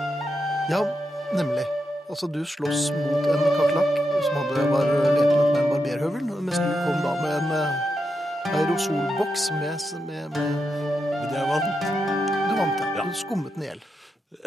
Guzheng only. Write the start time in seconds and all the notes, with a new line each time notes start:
Already playing: D3
2.65 D3
4.55 D3
4.81 A#3
5.05 D4
5.30 F4
5.55 A#4
6.51 F3
8.45 G3
10.35 D3
11.81 G3
12.08 D4
12.33 G4
12.56 A#4
12.82 D5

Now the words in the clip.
Ja, nemlig. Altså, du slåss mot en kakerlakk som hadde, var væpnet med en barberhøvel, mens du kom da med en uh, aerosolboks med, med, med Men jeg vant. Du vant, ja. Ja. Du skummet den i hjel.